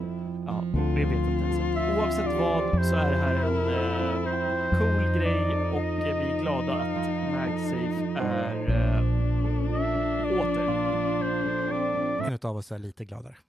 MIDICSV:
0, 0, Header, 1, 6, 480
1, 0, Start_track
1, 0, Key_signature, -1, "major"
1, 0, Tempo, 993377
1, 360, Time_signature, 4, 2, 24, 8
1, 5939, End_track
2, 0, Start_track
2, 0, Title_t, "Clarinet"
2, 0, Program_c, 0, 71
2, 0, Note_on_c, 0, 69, 79
2, 116, Note_off_c, 0, 69, 0
2, 852, Note_on_c, 0, 76, 87
2, 1094, Note_on_c, 0, 74, 85
2, 1102, Note_off_c, 0, 76, 0
2, 1345, Note_on_c, 0, 72, 98
2, 1353, Note_off_c, 0, 74, 0
2, 1660, Note_on_c, 0, 70, 88
2, 1667, Note_off_c, 0, 72, 0
2, 1822, Note_on_c, 0, 69, 84
2, 1830, Note_off_c, 0, 70, 0
2, 2052, Note_off_c, 0, 69, 0
2, 2060, Note_on_c, 0, 72, 98
2, 2511, Note_off_c, 0, 72, 0
2, 2536, Note_on_c, 0, 74, 84
2, 2752, Note_off_c, 0, 74, 0
2, 2777, Note_on_c, 0, 75, 83
2, 3230, Note_off_c, 0, 75, 0
2, 4699, Note_on_c, 0, 76, 83
2, 4949, Note_on_c, 0, 74, 83
2, 4956, Note_off_c, 0, 76, 0
2, 5422, Note_on_c, 0, 72, 86
2, 5429, Note_off_c, 0, 74, 0
2, 5660, Note_on_c, 0, 74, 86
2, 5667, Note_off_c, 0, 72, 0
2, 5898, Note_on_c, 0, 76, 99
2, 5905, Note_off_c, 0, 74, 0
2, 5939, Note_off_c, 0, 76, 0
2, 5939, End_track
3, 0, Start_track
3, 0, Title_t, "Clean electric guitar"
3, 0, Program_c, 1, 27
3, 0, Note_on_c, 1, 74, 55
3, 441, Note_off_c, 1, 74, 0
3, 1082, Note_on_c, 1, 67, 52
3, 1230, Note_on_c, 1, 72, 48
3, 1543, Note_off_c, 1, 67, 0
3, 1677, Note_off_c, 1, 72, 0
3, 1806, Note_on_c, 1, 72, 58
3, 2093, Note_on_c, 1, 79, 44
3, 2504, Note_off_c, 1, 72, 0
3, 2768, Note_off_c, 1, 79, 0
3, 3251, Note_on_c, 1, 77, 45
3, 3964, Note_on_c, 1, 72, 46
3, 4421, Note_off_c, 1, 72, 0
3, 4424, Note_off_c, 1, 77, 0
3, 5162, Note_on_c, 1, 65, 51
3, 5643, Note_on_c, 1, 60, 51
3, 5939, Note_off_c, 1, 60, 0
3, 5939, Note_off_c, 1, 65, 0
3, 5939, End_track
4, 0, Start_track
4, 0, Title_t, "Cello"
4, 0, Program_c, 2, 42
4, 0, Note_on_c, 2, 64, 89
4, 117, Note_off_c, 2, 64, 0
4, 364, Note_on_c, 2, 65, 102
4, 1324, Note_on_c, 2, 64, 94
4, 1331, Note_off_c, 2, 65, 0
4, 2282, Note_on_c, 2, 63, 90
4, 2289, Note_off_c, 2, 64, 0
4, 4201, Note_on_c, 2, 62, 91
4, 4208, Note_off_c, 2, 63, 0
4, 5939, Note_off_c, 2, 62, 0
4, 5939, End_track
5, 0, Start_track
5, 0, Title_t, "Nylon-string guitar"
5, 0, Program_c, 3, 24
5, 0, Note_on_c, 3, 41, 62
5, 0, Note_on_c, 3, 53, 52
5, 0, Note_on_c, 3, 64, 56
5, 0, Note_on_c, 3, 69, 63
5, 12, Note_on_c, 3, 60, 48
5, 119, Note_off_c, 3, 64, 0
5, 125, Note_on_c, 3, 64, 45
5, 242, Note_off_c, 3, 53, 0
5, 244, Note_on_c, 3, 53, 56
5, 334, Note_off_c, 3, 64, 0
5, 360, Note_off_c, 3, 41, 0
5, 364, Note_on_c, 3, 50, 67
5, 367, Note_off_c, 3, 53, 0
5, 369, Note_on_c, 3, 53, 55
5, 370, Note_off_c, 3, 60, 0
5, 371, Note_on_c, 3, 60, 55
5, 376, Note_off_c, 3, 69, 0
5, 378, Note_on_c, 3, 69, 66
5, 486, Note_off_c, 3, 53, 0
5, 487, Note_on_c, 3, 53, 60
5, 610, Note_off_c, 3, 60, 0
5, 612, Note_on_c, 3, 60, 54
5, 723, Note_off_c, 3, 69, 0
5, 725, Note_on_c, 3, 69, 57
5, 963, Note_off_c, 3, 60, 0
5, 965, Note_on_c, 3, 60, 54
5, 1079, Note_off_c, 3, 50, 0
5, 1085, Note_on_c, 3, 50, 64
5, 1203, Note_off_c, 3, 50, 0
5, 1205, Note_on_c, 3, 52, 61
5, 1323, Note_on_c, 3, 41, 65
5, 1324, Note_off_c, 3, 52, 0
5, 1443, Note_off_c, 3, 53, 0
5, 1445, Note_on_c, 3, 53, 60
5, 1572, Note_off_c, 3, 60, 0
5, 1574, Note_on_c, 3, 60, 54
5, 1694, Note_off_c, 3, 69, 0
5, 1696, Note_on_c, 3, 69, 58
5, 1816, Note_on_c, 3, 64, 56
5, 1928, Note_off_c, 3, 60, 0
5, 1939, Note_on_c, 3, 60, 54
5, 2049, Note_off_c, 3, 64, 0
5, 2054, Note_on_c, 3, 64, 46
5, 2171, Note_off_c, 3, 53, 0
5, 2173, Note_on_c, 3, 53, 61
5, 2259, Note_off_c, 3, 64, 0
5, 2261, Note_off_c, 3, 60, 0
5, 2282, Note_off_c, 3, 41, 0
5, 2293, Note_on_c, 3, 41, 62
5, 2408, Note_off_c, 3, 53, 0
5, 2410, Note_on_c, 3, 53, 57
5, 2531, Note_on_c, 3, 63, 48
5, 2546, Note_off_c, 3, 69, 0
5, 2653, Note_on_c, 3, 69, 61
5, 2768, Note_on_c, 3, 65, 53
5, 2882, Note_off_c, 3, 63, 0
5, 2888, Note_on_c, 3, 63, 51
5, 3003, Note_off_c, 3, 65, 0
5, 3005, Note_on_c, 3, 65, 54
5, 3120, Note_off_c, 3, 53, 0
5, 3122, Note_on_c, 3, 53, 59
5, 3235, Note_off_c, 3, 41, 0
5, 3240, Note_on_c, 3, 41, 69
5, 3360, Note_off_c, 3, 53, 0
5, 3362, Note_on_c, 3, 53, 64
5, 3484, Note_off_c, 3, 63, 0
5, 3491, Note_on_c, 3, 63, 55
5, 3606, Note_off_c, 3, 69, 0
5, 3608, Note_on_c, 3, 69, 63
5, 3723, Note_off_c, 3, 65, 0
5, 3725, Note_on_c, 3, 65, 57
5, 3843, Note_off_c, 3, 63, 0
5, 3849, Note_on_c, 3, 63, 60
5, 3959, Note_off_c, 3, 41, 0
5, 3962, Note_on_c, 3, 43, 57
5, 4080, Note_off_c, 3, 43, 0
5, 4085, Note_on_c, 3, 45, 60
5, 4175, Note_off_c, 3, 63, 0
5, 4198, Note_off_c, 3, 45, 0
5, 4199, Note_on_c, 3, 46, 70
5, 4214, Note_off_c, 3, 69, 0
5, 4322, Note_off_c, 3, 53, 0
5, 4323, Note_on_c, 3, 53, 60
5, 4443, Note_on_c, 3, 62, 49
5, 4562, Note_on_c, 3, 69, 63
5, 4680, Note_off_c, 3, 65, 0
5, 4682, Note_on_c, 3, 65, 53
5, 4800, Note_off_c, 3, 62, 0
5, 4806, Note_on_c, 3, 62, 53
5, 4922, Note_off_c, 3, 65, 0
5, 4924, Note_on_c, 3, 65, 53
5, 5033, Note_off_c, 3, 53, 0
5, 5035, Note_on_c, 3, 53, 58
5, 5153, Note_off_c, 3, 46, 0
5, 5158, Note_on_c, 3, 46, 66
5, 5276, Note_off_c, 3, 53, 0
5, 5278, Note_on_c, 3, 53, 60
5, 5402, Note_off_c, 3, 62, 0
5, 5408, Note_on_c, 3, 62, 53
5, 5524, Note_off_c, 3, 69, 0
5, 5526, Note_on_c, 3, 69, 62
5, 5644, Note_off_c, 3, 65, 0
5, 5646, Note_on_c, 3, 65, 60
5, 5763, Note_off_c, 3, 62, 0
5, 5771, Note_on_c, 3, 62, 57
5, 5878, Note_off_c, 3, 46, 0
5, 5887, Note_on_c, 3, 45, 59
5, 5939, Note_off_c, 3, 45, 0
5, 5939, Note_off_c, 3, 53, 0
5, 5939, Note_off_c, 3, 62, 0
5, 5939, Note_off_c, 3, 65, 0
5, 5939, Note_off_c, 3, 69, 0
5, 5939, End_track
6, 0, Start_track
6, 0, Title_t, "Fretless electric bass"
6, 0, Program_c, 4, 35
6, 0, Note_on_c, 4, 29, 59
6, 338, Note_off_c, 4, 29, 0
6, 356, Note_on_c, 4, 38, 59
6, 1301, Note_off_c, 4, 38, 0
6, 1320, Note_on_c, 4, 41, 78
6, 2261, Note_off_c, 4, 41, 0
6, 2280, Note_on_c, 4, 41, 65
6, 4179, Note_off_c, 4, 41, 0
6, 4194, Note_on_c, 4, 34, 68
6, 5939, Note_off_c, 4, 34, 0
6, 5939, End_track
0, 0, End_of_file